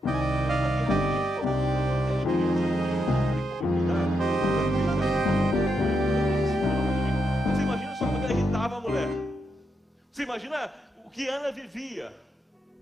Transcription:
<<
  \new Staff \with { instrumentName = "Bandoneon" } { \time 4/4 \key c \minor \tempo 4 = 109 << { g''32 aes''32 g''8 f''8. ees''4 d''4. | c''8 ees''4. r4 d''8 ees''8~ | ees''8 g''16 f''16 g''2.~ | g''2. r4 |
c'''8 r2. r8 | } \\ { <d'' ees''>8. d''8. g'4 g'4. | <ees' aes'>8 <aes' c''>2 r4 <g' c''>8~ | <g' c''>4 <c'' ees''>4 r2 | r1 |
r1 | } >> }
  \new Staff \with { instrumentName = "Flute" } { \time 4/4 \key c \minor r1 | r1 | r2 d''16 c''16 d''4.~ | d''8 r2. r8 |
ees''8 r2. r8 | }
  \new Staff \with { instrumentName = "Cello" } { \time 4/4 \key c \minor r1 | r1 | r2 g'16 f'16 g'4.~ | g'8 r2. r8 |
g'8 r2. r8 | }
  \new Staff \with { instrumentName = "String section" } { \time 4/4 \key c \minor <ees' c''>4. <d' ees' c''>8 r8 <ees' c''>4. | <ees' f' aes'>4. <ees' f' aes'>8 r8 <ees' f' aes'>4. | <c' ees' g'>4. <c' ees' g'>8 <b f' g'>8 <b f' g'>4. | <ees' c''>4. <d' ees' c''>8 r8 <d' ees' c''>8 <f' g' b'>8 r8 |
<d' ees' c''>8 r2. r8 | }
  \new Staff \with { instrumentName = "Grand piano" } { \clef bass \time 4/4 \key c \minor <c, c ees g c' ees'>4. <g,, g, d g c' ees'>8 r8 <c, c g c' d' ees'>4. | <f, ees f aes c' f'>4. <c, c ees aes c' f'>8 r8 <f, ees f aes c' f'>4. | <g,, g, ees g c' g'>4. <g,, g, ees g c' g'>8 <g,, g, d g b f'>8 <d, d g b f'>4. | <c, c g c' d' ees'>4. <g,, g, d g c' ees'>8 r8 <c, c d g c' ees'>8 <g,, g, d g b f'>8 r8 |
<c, c' d' ees'>8 r2. r8 | }
  \new Staff \with { instrumentName = "Double bass" } { \clef bass \time 4/4 \key c \minor c,4. g,,8 r8 c,4. | f,4. c,8 r8 f,4. | g,,4. g,,8 g,,8 d,4. | c,4. g,,8 r8 c,8 g,,8 r8 |
c,8 r2. r8 | }
>>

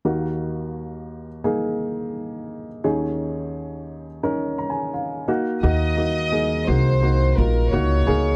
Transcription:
<<
  \new Staff \with { instrumentName = "Violin section" } { \time 4/4 \key ees \dorian \tempo 4 = 86 r1 | r1 | ees''4. c''4 bes'8 des''4 | }
  \new Staff \with { instrumentName = "Upright piano" } { \time 4/4 \key ees \dorian << { r1 | r2 \tuplet 3/2 { r8. bes''16 aes''8 } f''8 ees''8 | r1 | } \\ { <bes ees' ges'>4.~ <bes ees' ges'>16 r16 <bes ees' aes'>4.~ <bes ees' aes'>16 r16 | <des' ees' aes'>4.~ <des' ees' aes'>16 r16 <des' ees' bes'>4. <bes ees' ges'>8 | <bes ees' ges'>8 <bes ees' ges'>8 <bes ees' aes'>8 <bes ees' ges'>8 <bes ees' ges'>8 <bes ees' f'>8 <bes ees' ges'>8 <bes ees' aes'>8 | } >> }
  \new Staff \with { instrumentName = "Upright piano" } { \clef bass \time 4/4 \key ees \dorian <ees, ees>1 | <ees, ees>2.~ <ees, ees>8 r8 | ees4. r2 r8 | }
  \new Staff \with { instrumentName = "Upright bass" } { \clef bass \time 4/4 \key ees \dorian r1 | r1 | ees,4. c,4 bes,,8 des,8 des,8 | }
>>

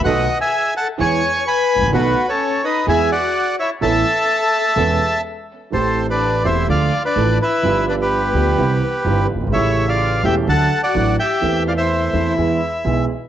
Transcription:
<<
  \new Staff \with { instrumentName = "Bandoneon" } { \time 4/4 \key a \major \tempo 4 = 127 << { fis''8. gis''8. a''8 cis'''4 b''4 | b'8. cis''8. dis''8 gis''8 fis''4 e''8 | a''2. r4 | \key a \minor c''8. d''8. e''8 f''8. d''8. e''8~ |
e''8 d''16 b'2~ b'8. r8 | e''8. f''8. g''8 a''8. fis''8. g''8~ | g''8 f''16 e''2~ e''8. r8 | } \\ { dis''8. e''8. fis''8 gis''4 gis''4 | fis'8. a'8. b'8 e''8 d''4 cis''8 | e''2. r4 | a'8. b'8. c''8 d''8. b'8. b'8~ |
b'8 b'16 g'2~ g'8. r8 | cis''8. d''8. e''8 fis''8. d''8. e''8~ | e''8 d''16 c''4~ c''16 r2 | } >> }
  \new Staff \with { instrumentName = "Violin section" } { \time 4/4 \key a \major fis'8. gis'8. a'8 cis''4 b'4 | b8. cis'8. dis'8 gis'8 fis'4 e'8 | a'2. r4 | \key a \minor c'8. d'8. e'8 f'8. d'8. e'8~ |
e'8 d'16 b2~ b8. r8 | e'8. f'8. g'8 a'8. fis'8. g'8~ | g'8 f'16 e'2~ e'8. r8 | }
  \new Staff \with { instrumentName = "String section" } { \time 4/4 \key a \major <b dis' a'>8 r4. <b e' gis'>8 r4. | <b dis' a'>8 r4. <b e' gis'>8 r4. | <b cis' a'>8 r4. <b cis' a'>8 r4. | \key a \minor r1 |
r1 | r1 | r1 | }
  \new Staff \with { instrumentName = "Grand piano" } { \clef bass \time 4/4 \key a \major <b,, b, dis a b fis'>8 r4. <e, e gis b gis'>8 r4 r32 gis,,32 a,,32 bes,,32 | <b,, b, dis a b fis'>8 r4. <e, e gis b gis'>8 r4. | <a,, a, e b cis' a'>8 r4. <e,, e, e b cis' a'>8 r4. | \key a \minor <a,, a, e a c' g'>4. <e,, e, e a c' g'>8 <d, d f a d' a'>8 r8 <a,, a, f a d' a'>8 r8 |
<g,, g, f b d' g'>4. <d, d f b d' g'>8 <c, c e g c' g'>8 r8 <g,, g, e g c' g'>8 r32 fis,,32 g,,32 gis,,32 | <a,, a, cis a g'>4. <e,, e, e a cis' g'>8 <d, d fis a d' a'>8 r8 <a,, a, fis a d' a'>8 r8 | <e, e a c' a'>4. <e, e a c' a'>8 <e, e gis b gis'>8 r8 <b,, b, e gis b gis'>8 r8 | }
  \new Staff \with { instrumentName = "Upright bass" } { \clef bass \time 4/4 \key a \major b,,16. r4. r32 e,16. r4 r16 gis,,32 a,,32 bes,,32 | b,,16. r4. r32 e,16. r4. r32 | a,,16. r4. r32 e,,16. r4. r32 | \key a \minor a,,4~ a,,16. r32 e,,16. r32 d,16. r8 r32 a,,16. r8 r32 |
g,,4~ g,,16. r32 d,16. r32 c,16. r8 r32 g,,16. r16 fis,,32 g,,32 gis,,32 | a,,4~ a,,16. r32 e,,16. r32 d,16. r8 r32 a,,16. r8 r32 | e,4~ e,16. r32 e,16. r32 e,16. r8 r32 b,,16. r8 r32 | }
>>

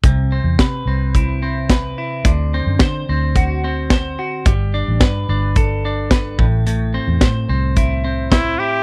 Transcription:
<<
  \new Staff \with { instrumentName = "Trumpet" } { \time 4/4 \key c \major \tempo 4 = 109 r1 | r1 | r1 | r2. e'8 g'8 | }
  \new Staff \with { instrumentName = "Clean electric guitar" } { \time 4/4 \key c \major c8 c'8 b'8 c'8 e'8 c'8 b'8 e'8 | d8 c'8 c''8 c'8 fis'8 c'8 c''8 fis'8 | g8 d'8 b'8 d'8 a'8 d'8 b'8 a,8 | a,8 c'8 c''8 c'8 e'8 c'8 c''8 e'8 | }
  \new Staff \with { instrumentName = "Fingered electric bass" } { \clef bass \time 4/4 \key c \major c,8. e,16 c8 c,2 r8 | d,8. fis,16 d8 d,2 r8 | g,,8. a,,16 g,8 g,,2 a,,8~ | a,,8. e,16 a,8 c,2 r8 | }
  \new DrumStaff \with { instrumentName = "Drums" } \drummode { \time 4/4 <hh bd>4 <hh bd sn>4 <hh bd>4 <hh bd sn>4 | <hh bd>4 <hh bd sn>4 <hh bd>4 <hh bd sn>4 | <hh bd>4 <hh bd sn>4 <hh bd>4 <hh bd sn>8 bd8 | hh4 <hh bd sn>4 <hh bd>4 <hh bd sn>4 | }
>>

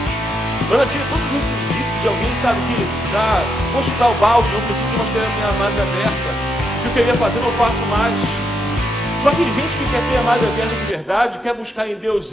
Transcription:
<<
  \new Staff \with { instrumentName = "Distorted electric guitar" } { \clef bass \time 4/4 \key a \mixolydian \tempo 4 = 110 <a, e a>4. <a, e a>4. <a, e a>4 | <e, b, e>4. <e, b, e>4. <e, b, e>4 | <c g c'>4. <c g c'>4. <c g c'>4 | <g, d g>4. <g, d g>4. <g, d g>4 |
<a, e a>4. <a, e a>8 <d a d'>4. <d a d'>8 | }
  \new Staff \with { instrumentName = "Fingered electric bass" } { \clef bass \time 4/4 \key a \mixolydian a,,8 a,,8 a,,8 g,,8 a,,8 a,8 a,,4 | e,,8 e,,8 e,,8 d,8 e,,8 e,8 e,,4 | c,8 c,8 c,8 a,,8 c,8 c8 c,4 | g,,8 g,,8 g,,8 e,,8 g,,8 g,8 gis,,4 |
a,,8 a,,8 a,,8 g,,8 d,8 d8 d,4 | }
  \new DrumStaff \with { instrumentName = "Drums" } \drummode { \time 4/4 <hho bd>8 hho8 <hho sn>8 hho8 <hho bd>8 <hho bd>8 <hho sn>8 hho8 | <cymc bd>8 hho8 <hho sn>8 hho8 <hho bd>8 <hho bd>8 <hho sn>8 hho8 | <hho bd>8 hho8 <hho sn>8 hho8 <hho bd>8 <hho bd>8 <hho sn>8 hho8 | <hho bd>8 hho8 <hho sn>8 hho8 <hho bd>8 <hho bd>8 <hho sn>8 hho8 |
<hho bd>8 hho8 <hho sn>8 hho8 <hho bd>8 <hho bd>8 <hho sn>8 hho8 | }
>>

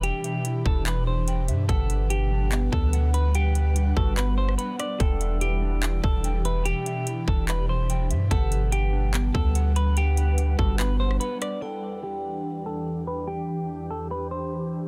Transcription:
<<
  \new Staff \with { instrumentName = "Vibraphone" } { \time 4/4 \key e \minor \tempo 4 = 145 << { <d'' e'''>1 | <b' fis''>1~ | <b' fis''>1 | <d'' e'''>1~ |
<d'' e'''>1 | <b' fis''>1~ | <b' fis''>1 | <e' g''>1~ |
<e' g''>1 | } \\ { g'1~ | g'1~ | g'1~ | g'1~ |
g'1 | g'1~ | g'1 | d''1~ |
d''1 | } >> }
  \new Staff \with { instrumentName = "Clean electric guitar" } { \time 4/4 \key e \minor g'4. a'8 b'8 c''4. | a'4 g'4. a'4 b'8 | g'4. a'8 b'8 c''8 b'8 d''8 | a'4 g'4. a'4 b'8 |
g'4. a'8 b'8 c''4. | a'4 g'4. a'4 b'8 | g'4. a'8 b'8 c''8 b'8 d''8 | a'4 g'4. a'4 b'8 |
g'4. a'8 b'8 c''4. | }
  \new Staff \with { instrumentName = "Clean electric guitar" } { \time 4/4 \key e \minor <e g d' e'' g''>8 e''8 e'8 d'8 g8 e8 g''8 e''8 | fis''8 b'8 g'8 d'8 b8 g8 fis''8 b'8 | fis''8 b'8 g'8 fis'8 b8 g8 fis''8 b'8 | g''8 e''8 e'8 d'8 g8 e8 g''8 e''8 |
g''8 e''8 e'8 d'8 g8 e8 g''8 e''8 | fis''8 b'8 g'8 d'8 b8 g8 fis''8 b'8 | fis''8 b'8 g'8 fis'8 b8 g8 fis''8 b'8 | r1 |
r1 | }
  \new Staff \with { instrumentName = "Ambient pad" } { \time 4/4 \key e \minor <b, e d' g'>1 | <g b' fis''>1~ | <g b' fis''>1 | <b, e g'>1~ |
<b, e g'>1 | <g d' b' fis''>1~ | <g d' b' fis''>1 | <e, e d' g'>1~ |
<e, e d' g'>1 | }
  \new Staff \with { instrumentName = "808-style bass" } { \clef bass \time 4/4 \key e \minor e,,16 r4 r16 e,,2 g,8 | g,,2~ g,,8 d,4.~ | d,4. g,,4. r4 | e,,2~ e,,8 e,,4.~ |
e,,16 r4 r16 e,,2 g,8 | g,,2~ g,,8 d,4.~ | d,4. g,,4. r4 | r1 |
r1 | }
  \new DrumStaff \with { instrumentName = "Drums" } \drummode { \time 4/4 hh8 hh8 hh8 bd8 <hc hh>4 hh8 hh8 | <hh bd>8 hh8 hh4 <hc hh>8 bd8 hh8 hh8 | hh8 hh8 hh8 bd8 <hc hh>8. ss16 hh8 <hh ss>8 | <hh bd>8 hh8 hh4 <hc hh>8 bd8 hh8 hh8 |
hh8 hh8 hh8 bd8 <hc hh>4 hh8 hh8 | <hh bd>8 hh8 hh4 <hc hh>8 bd8 hh8 hh8 | hh8 hh8 hh8 bd8 <hc hh>8. ss16 hh8 <hh ss>8 | r4 r4 r4 r4 |
r4 r4 r4 r4 | }
>>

